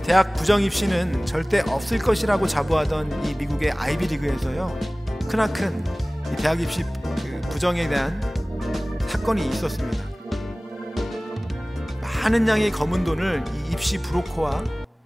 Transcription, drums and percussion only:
0.09 snare, closed hi-hat
0.35 kick, closed hi-hat
0.49 kick, closed hi-hat
0.75 closed hi-hat
0.87 snare, closed hi-hat
1.14 kick, closed hi-hat
1.21 snare
1.27 kick, closed hi-hat
1.53 closed hi-hat
1.66 snare, closed hi-hat
1.92 kick, closed hi-hat
2.06 kick, closed hi-hat
2.32 snare, closed hi-hat
2.44 snare, closed hi-hat
2.71 kick, closed hi-hat
2.79 snare
2.85 kick, closed hi-hat
3.11 closed hi-hat
3.24 snare, closed hi-hat
3.50 kick, closed hi-hat
3.64 kick, closed hi-hat
3.89 snare, closed hi-hat
4.02 snare, closed hi-hat
4.28 kick, closed hi-hat
4.36 snare
4.42 kick, closed hi-hat
4.68 closed hi-hat
4.81 snare, closed hi-hat
5.07 kick, closed hi-hat
5.21 kick, closed hi-hat, tambourine
5.46 snare, closed hi-hat, tambourine
5.59 snare, clap, closed hi-hat, tambourine
5.85 kick, closed hi-hat, tambourine
5.93 snare
5.99 kick, closed hi-hat, tambourine
6.26 clap, closed hi-hat, tambourine
6.38 snare, clap, closed hi-hat, tambourine
6.64 kick, closed hi-hat, tambourine
6.78 kick, closed hi-hat, tambourine
7.04 closed hi-hat, tambourine
7.17 snare, clap, closed hi-hat, tambourine
7.43 kick, closed hi-hat, tambourine
7.51 snare
7.57 kick, closed hi-hat, tambourine
7.83 clap, closed hi-hat, tambourine
7.96 snare, clap, closed hi-hat, tambourine
8.22 kick, closed hi-hat, tambourine
8.35 kick, closed hi-hat, tambourine
8.61 snare, closed hi-hat, tambourine
8.74 snare, clap, closed hi-hat, tambourine
9.00 kick, closed hi-hat, tambourine
9.08 snare
9.14 kick, closed hi-hat, tambourine
9.40 clap, closed hi-hat, tambourine
9.52 snare, clap, closed hi-hat, tambourine
9.79 kick, closed hi-hat, tambourine
9.92 kick, snare, crash
10.32 kick, snare
10.97 kick, snare, crash
11.10 snare
11.36 mid tom
11.43 floor tom
11.50 kick, closed hi-hat
11.76 closed hi-hat
11.88 cross-stick, closed hi-hat
12.14 kick, closed hi-hat
12.22 cross-stick
12.28 kick, closed hi-hat
12.55 closed hi-hat
12.68 cross-stick, closed hi-hat
12.94 kick, closed hi-hat
13.07 kick, closed hi-hat
13.34 closed hi-hat
13.46 cross-stick, closed hi-hat
13.72 kick, closed hi-hat
13.86 kick, closed hi-hat
14.13 closed hi-hat
14.26 cross-stick, closed hi-hat
14.52 kick, closed hi-hat
14.65 kick, closed hi-hat

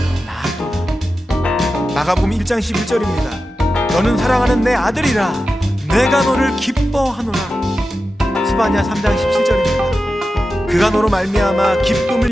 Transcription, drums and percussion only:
0.03 closed hi-hat
0.16 closed hi-hat
0.44 snare, closed hi-hat
0.60 closed hi-hat
0.73 closed hi-hat
0.88 kick, closed hi-hat
1.01 closed hi-hat
1.17 closed hi-hat
1.30 kick, closed hi-hat
1.59 snare, closed hi-hat
1.75 closed hi-hat
1.89 snare, open hi-hat
2.04 snare, closed hi-hat
2.17 kick, closed hi-hat
2.32 closed hi-hat
2.46 closed hi-hat
2.61 closed hi-hat
2.74 snare, closed hi-hat
2.90 closed hi-hat
3.03 open hi-hat
3.18 kick, snare
3.31 closed hi-hat
3.60 kick, closed hi-hat
3.76 closed hi-hat
3.89 snare, closed hi-hat
4.05 kick, closed hi-hat
4.19 snare, open hi-hat
4.47 kick, closed hi-hat
4.62 closed hi-hat
4.76 closed hi-hat
5.05 snare, closed hi-hat
5.20 closed hi-hat
5.34 closed hi-hat
5.49 kick, closed hi-hat
5.62 closed hi-hat
5.78 snare, closed hi-hat
5.90 kick, closed hi-hat
6.19 snare, closed hi-hat
6.34 closed hi-hat
6.48 open hi-hat
6.63 closed hi-hat
6.77 kick, closed hi-hat
6.93 closed hi-hat
7.06 closed hi-hat
7.21 closed hi-hat
7.34 snare, closed hi-hat
7.49 closed hi-hat
7.62 open hi-hat
7.78 kick
7.91 closed hi-hat
8.20 kick, closed hi-hat
8.35 closed hi-hat
8.49 kick
8.78 mid tom
8.94 snare
9.06 kick, crash
9.35 closed hi-hat
9.51 kick
9.65 snare, closed hi-hat
9.93 kick, closed hi-hat
10.22 closed hi-hat
10.37 kick
10.50 closed hi-hat
10.79 snare, closed hi-hat
11.07 kick, open hi-hat
11.24 snare
11.36 kick, closed hi-hat
11.65 closed hi-hat
11.80 kick
11.93 snare, closed hi-hat
12.22 kick, closed hi-hat

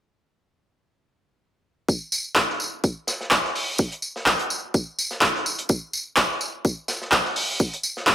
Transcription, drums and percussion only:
1.89 kick, tambourine
2.12 tambourine
2.36 kick, snare, clap, tambourine
2.50 snare
2.60 tambourine
2.84 kick, tambourine
3.07 snare, tambourine
3.21 snare
3.31 kick, snare, clap, tambourine
3.44 snare
3.55 open hi-hat
3.78 kick, tambourine
3.92 closed hi-hat
4.02 tambourine
4.16 snare
4.26 kick, snare, clap, tambourine
4.39 closed hi-hat
4.50 tambourine
4.74 kick, tambourine
4.99 tambourine
5.11 snare
5.21 kick, snare, clap, tambourine
5.35 snare
5.46 tambourine
5.59 closed hi-hat
5.69 kick, tambourine
5.93 tambourine
6.16 kick, snare, clap, tambourine
6.31 snare
6.41 tambourine
6.65 kick, tambourine
6.88 snare, tambourine
7.02 snare
7.12 kick, snare, clap, tambourine
7.25 snare
7.36 open hi-hat
7.60 kick, tambourine
7.73 closed hi-hat
7.83 tambourine
7.97 snare
8.07 kick, snare, clap, tambourine

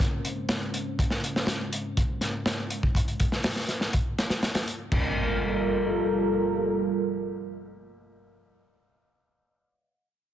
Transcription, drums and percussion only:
0.00 kick, closed hi-hat
0.25 closed hi-hat
0.49 snare, closed hi-hat
0.74 closed hi-hat
0.99 kick, closed hi-hat
1.10 snare
1.24 closed hi-hat
1.36 snare
1.47 snare, closed hi-hat
1.73 closed hi-hat
1.97 kick, closed hi-hat
2.21 snare, closed hi-hat
2.46 snare, closed hi-hat
2.70 closed hi-hat
2.83 kick
2.95 kick, closed hi-hat
3.08 closed hi-hat
3.20 kick, closed hi-hat
3.32 snare
3.44 snare, open hi-hat
3.56 snare
3.69 snare, closed hi-hat
3.81 snare
3.93 kick, closed hi-hat
4.18 snare, closed hi-hat
4.30 snare, closed hi-hat
4.43 snare, closed hi-hat
4.55 snare, closed hi-hat
4.68 closed hi-hat
4.92 kick, crash

